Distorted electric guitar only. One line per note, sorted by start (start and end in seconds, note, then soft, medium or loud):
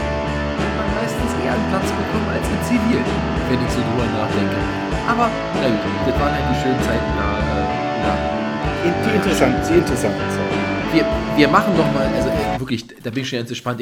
0.00 0.25 D3 medium
0.00 0.26 A3 medium
0.00 0.27 D4 medium
0.00 0.27 F#4 medium
0.26 0.56 D3 medium
0.26 0.58 A3 medium
0.26 0.58 D4 medium
0.26 0.58 F#4 medium
0.58 0.89 D3 medium
0.58 0.89 A3 medium
0.58 0.90 D4 medium
0.58 0.90 F#4 loud
0.90 1.18 D3 medium
0.90 1.18 A3 medium
0.90 1.19 D4 medium
0.90 1.19 F#4 medium
1.20 1.51 E2 medium
1.20 1.52 B2 medium
1.20 1.52 E3 medium
1.20 1.53 G3 medium
1.20 1.54 B3 loud
1.20 1.54 G4 loud
1.52 1.81 E2 medium
1.52 1.82 B2 medium
1.52 1.82 E3 medium
1.52 1.84 G3 medium
1.52 1.84 B3 medium
1.52 1.84 G4 medium
1.83 2.12 E2 medium
1.83 2.12 B2 medium
1.83 2.13 E3 medium
1.83 2.14 G3 medium
1.83 2.14 B3 medium
1.83 2.15 G4 medium
2.13 2.43 E2 medium
2.13 2.44 B2 medium
2.13 2.44 E3 medium
2.13 2.45 G3 medium
2.13 2.45 B3 medium
2.13 2.45 G4 medium
2.44 2.75 E2 medium
2.44 2.75 B2 medium
2.44 2.76 E3 medium
2.44 2.76 G3 medium
2.44 2.76 B3 medium
2.44 2.77 G4 medium
2.76 3.06 E2 medium
2.76 3.06 B2 medium
2.76 3.08 E3 medium
2.76 3.07 G3 medium
2.76 3.08 B3 medium
2.76 3.09 G4 medium
3.07 3.37 E2 medium
3.07 3.38 B2 medium
3.07 3.38 E3 medium
3.07 3.38 G3 medium
3.07 3.39 B3 medium
3.07 3.40 G4 loud
3.38 3.67 E2 medium
3.38 3.67 B2 medium
3.38 3.67 E3 medium
3.38 3.67 G3 medium
3.38 3.68 B3 medium
3.38 3.68 G4 medium
3.69 3.99 G2 medium
3.69 3.99 D3 medium
3.69 4.00 G3 medium
3.69 4.01 B3 medium
3.69 4.01 D4 medium
3.69 4.01 G4 medium
4.00 4.31 G2 medium
4.00 4.31 D3 medium
4.00 4.32 G3 medium
4.00 4.33 B3 medium
4.00 4.33 D4 medium
4.00 4.34 G4 medium
4.32 4.61 G2 medium
4.32 4.62 D3 medium
4.32 4.62 G3 medium
4.32 4.63 B3 medium
4.32 4.63 D4 medium
4.32 4.64 G4 medium
4.62 4.91 G2 medium
4.62 4.91 D3 medium
4.62 4.92 G3 medium
4.62 4.92 B3 medium
4.62 4.92 D4 medium
4.62 4.92 G4 medium
4.93 5.23 A2 medium
4.93 5.24 E3 medium
4.93 5.24 A3 medium
4.93 5.25 C#4 medium
4.93 5.25 A4 medium
5.24 5.54 A2 medium
5.24 5.55 E3 medium
5.24 5.56 A3 medium
5.24 5.56 C#4 medium
5.24 5.57 A4 medium
5.55 5.85 A2 medium
5.55 5.86 E3 medium
5.55 5.87 A3 medium
5.55 5.87 C#4 medium
5.55 5.88 A4 loud
5.86 6.15 A2 medium
5.86 6.16 E3 medium
5.86 6.16 A3 medium
5.86 6.16 C#4 medium
5.86 6.16 A4 medium
6.17 7.39 D3 medium
6.17 7.40 D4 medium
6.17 7.40 F#4 medium
6.21 7.43 A4 medium
7.41 8.63 D3 medium
7.41 8.63 D4 medium
7.41 8.64 F#4 medium
7.41 8.68 A4 medium
8.65 9.87 G3 medium
8.65 9.88 B3 medium
8.65 9.87 D4 medium
8.65 9.89 B4 medium
9.89 10.79 G3 medium
9.89 10.81 B3 medium
9.89 10.80 D4 medium
9.89 10.81 B4 medium
10.82 12.03 A2 medium
10.82 12.07 A3 medium
10.82 12.04 C#4 medium
10.82 12.04 E4 medium
10.82 12.04 A4 medium
12.05 12.58 A3 medium
12.05 12.58 C#4 medium
12.05 12.58 E4 medium
12.05 12.58 A4 medium
12.09 12.58 A2 medium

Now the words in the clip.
hat man meistens eher einen Platz bekommen als in Zivil, wenn ich so drüber nachdenke. Aber na gut, das waren halt die schönen Zeiten da, äh, oder in, die, naja, interessant, die interessanten Zeiten. Wir, wir machen noch mal, also äh, wirklich, da bin ich schon ganz gespannt.